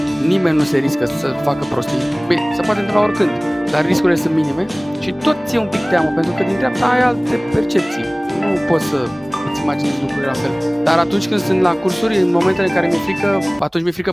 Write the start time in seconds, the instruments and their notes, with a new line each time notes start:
0.05 fingered electric bass D2, steel-string acoustic guitar D3 A3 D4 E4 A4, tonewheel organ E4 A4 D5 E5, kick, crash
0.30 clean electric guitar A3, steel-string acoustic guitar D4 E4 A4
0.57 clean electric guitar D3, steel-string acoustic guitar A3 D4 E4 A4, snare, closed hi-hat
0.83 steel-string acoustic guitar D4 E4 A4
1.10 fingered electric bass E2, steel-string acoustic guitar D3 A3 D4 E4 A4, kick, closed hi-hat
1.34 fingered electric bass D2, steel-string acoustic guitar D4 E4 A4
1.60 steel-string acoustic guitar A3 D4 E4 A4, snare
1.81 tonewheel organ G3 A3, steel-string acoustic guitar A4
1.86 fingered electric bass D2, tonewheel organ B3 C4, steel-string acoustic guitar D4 E4, snare
1.92 tonewheel organ D4 E4
1.97 tonewheel organ F4, snare
2.01 tonewheel organ G4 A4
2.07 steel-string acoustic guitar A#2, tonewheel organ B4 C5
2.11 fingered electric bass A#1, steel-string acoustic guitar D3 F3 A#3 D4 A#4, tonewheel organ D4 F4 A#4 D5, clean electric guitar F4, kick, closed hi-hat
2.36 steel-string acoustic guitar F3 A#3 D4 A#4, pedal steel guitar A#5, closed hi-hat
2.51 pedal steel guitar A5
2.62 fingered electric bass A#1, steel-string acoustic guitar F3 A#3 D4 A#4, pedal steel guitar E5, snare, closed hi-hat
2.76 pedal steel guitar G5
2.88 fingered electric bass A#1, steel-string acoustic guitar F3 A#3 D4 A#4, pedal steel guitar E5, kick, closed hi-hat
3.03 pedal steel guitar D5
3.14 steel-string acoustic guitar A#2 D3 F3 A#3 D4 A#4, clean electric guitar F4, pedal steel guitar A4, closed hi-hat
3.28 pedal steel guitar A#4
3.40 fingered electric bass F2, steel-string acoustic guitar F3 A#3 D4 A#4, pedal steel guitar A4, closed hi-hat
3.65 steel-string acoustic guitar F3 A#3 D4 A#4, pedal steel guitar A#4, snare, closed hi-hat
3.80 snare
3.91 steel-string acoustic guitar F3 A#3 D4 A#4, kick, closed hi-hat
4.16 fingered electric bass G1, steel-string acoustic guitar G2 D3 A3 B3 D4 B4, clean electric guitar G3 A4, tonewheel organ B3 D4 G4 A4, kick, closed hi-hat
4.43 steel-string acoustic guitar A3 B3 D4 B4, closed hi-hat
4.67 fingered electric bass G1, steel-string acoustic guitar A3 B3 D4 B4, snare, closed hi-hat
4.94 fingered electric bass G1, steel-string acoustic guitar A3 B3 D4 B4, kick, closed hi-hat
5.19 steel-string acoustic guitar G2 D3 A3 B3 D4 B4, clean electric guitar G3 A4, closed hi-hat
5.46 fingered electric bass G1, steel-string acoustic guitar A3 B3 D4 B4, closed hi-hat
5.72 steel-string acoustic guitar A3 B3 D4 B4, pedal steel guitar E5, snare, closed hi-hat
5.87 pedal steel guitar G5
5.97 steel-string acoustic guitar A3 B3 D4 B4, kick, closed hi-hat
6.24 fingered electric bass A#1, steel-string acoustic guitar A#2 D3 F3 A#3 D4 A#4, tonewheel organ A#3 D4 F4 A#4, kick, closed hi-hat
6.38 pedal steel guitar E5
6.49 steel-string acoustic guitar F3 A#3 D4 A#4, pedal steel guitar D5, closed hi-hat
6.74 fingered electric bass A#1, steel-string acoustic guitar F3 A#3 D4 A#4, pedal steel guitar A#4, snare, closed hi-hat
6.99 fingered electric bass A#1, steel-string acoustic guitar A#3 D4 A#4, kick, closed hi-hat
7.03 steel-string acoustic guitar F3
7.25 steel-string acoustic guitar A#2 D3 F3 A#3 D4 A#4, closed hi-hat
7.51 fingered electric bass F2, steel-string acoustic guitar F3 A#3 D4 A#4, closed hi-hat
7.76 steel-string acoustic guitar F3 A#3 D4 A#4, pedal steel guitar E5, snare, closed hi-hat
7.92 pedal steel guitar G5
8.02 steel-string acoustic guitar F3 A#3 D4 A#4, kick, closed hi-hat
8.27 fingered electric bass G1, steel-string acoustic guitar G2 D3 A3 B3 D4 A4, clean electric guitar G3, tonewheel organ B3 D4 G4 A4, kick, closed hi-hat
8.43 pedal steel guitar E5
8.53 steel-string acoustic guitar A3 B3 D4 A4, pedal steel guitar D5, closed hi-hat
8.79 fingered electric bass G1, steel-string acoustic guitar A3 B3 D4 A4, pedal steel guitar G4, snare, closed hi-hat
9.05 fingered electric bass G1, steel-string acoustic guitar A3 B3 D4 A4, kick, closed hi-hat
9.30 steel-string acoustic guitar G2 D3 A3 B3 D4 A4, clean electric guitar G3, pedal steel guitar D6, closed hi-hat
9.47 pedal steel guitar A#5
9.57 fingered electric bass G1, steel-string acoustic guitar A3 B3 D4 A4, pedal steel guitar G5, closed hi-hat
9.82 steel-string acoustic guitar A3 B3 D4 A4, snare, closed hi-hat
10.08 steel-string acoustic guitar A3 B3 D4 A4, pedal steel guitar D5, kick, closed hi-hat
10.23 pedal steel guitar C5
10.33 fingered electric bass A#1, steel-string acoustic guitar A#2 D3 F3 A#3 D4 A#4, tonewheel organ A#3 D4 F4 A#4, pedal steel guitar A#4, kick, closed hi-hat, shaker
10.61 steel-string acoustic guitar F3 A#3 D4 A#4, closed hi-hat, shaker
10.86 fingered electric bass A#1, steel-string acoustic guitar F3 A#3 D4 A#4, snare, closed hi-hat, shaker
10.99 shaker
11.11 fingered electric bass A#1, steel-string acoustic guitar F3 A#3 D4 A#4, kick, closed hi-hat, shaker
11.26 shaker
11.36 steel-string acoustic guitar A#2 D3 F3 A#3 D4 A#4, closed hi-hat, shaker
11.62 fingered electric bass F2, steel-string acoustic guitar F3 A#3 D4 A#4, closed hi-hat
11.88 steel-string acoustic guitar F3 A#3 D4 A#4, snare, closed hi-hat, shaker
12.01 shaker
12.13 steel-string acoustic guitar A#3 D4 A#4, kick, closed hi-hat, shaker
12.18 steel-string acoustic guitar F3
12.27 shaker
12.39 fingered electric bass G1, steel-string acoustic guitar G2 D3 A3 B3 D4 B4, clean electric guitar G3 A4, tonewheel organ B3 D4 G4 A4, pedal steel guitar B5, kick, closed hi-hat, shaker
12.53 pedal steel guitar A5, shaker
12.65 steel-string acoustic guitar A3 B3 D4 B4, closed hi-hat, shaker
12.69 pedal steel guitar G5
12.83 pedal steel guitar E5
12.90 fingered electric bass G1, steel-string acoustic guitar A3 B3 D4 B4, snare, closed hi-hat, shaker
12.95 pedal steel guitar B5
13.04 pedal steel guitar A5, shaker
13.16 fingered electric bass G1, steel-string acoustic guitar A3 B3 D4 B4, kick, closed hi-hat, shaker
13.20 pedal steel guitar G5
13.29 pedal steel guitar E5, shaker
13.42 steel-string acoustic guitar G2 D3 A3 B3 D4 B4, clean electric guitar G3, closed hi-hat, shaker
13.46 clean electric guitar A4, pedal steel guitar B5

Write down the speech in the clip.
nimeni nu se riscă să facă prostii. Bine, se poate întâmpla oricând, dar riscurile sunt minime și tot ți-e un pic teamă pentru că din dreapta ai alte percepții. Nu poți să îți imaginezi lucrurile la fel. Dar atunci când sunt la cursuri, în momentele în care mi-e frică, atunci mi-e frică